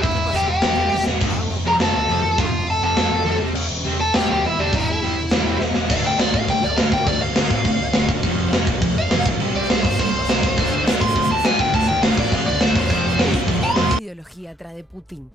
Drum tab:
CC |--------|x-------|--------|x-------|
HH |o-o-o-o-|--o-o-o-|o-o-o-o-|--o-o-o-|
SD |----o--o|----o---|----o---|----o---|
BD |o-------|o-------|o-------|--------|

CC |--------|xxxxxxxx|xxxxxxxx|xxxxxxxx|
HH |o-o-o---|--------|--------|--------|
SD |----o-oo|--o---o-|--o---o-|--o---o-|
BD |o-------|o--oo--o|o--oo--o|o--oo--o|

CC |xxxxxxxx|xxxxxxxx|xxxxxxxx|xxxxxxxx|
HH |--------|--------|--------|--------|
SD |--o---o-|--o---o-|--o---o-|--o---o-|
BD |---oo--o|o--oo--o|o--oo--o|o--oo--o|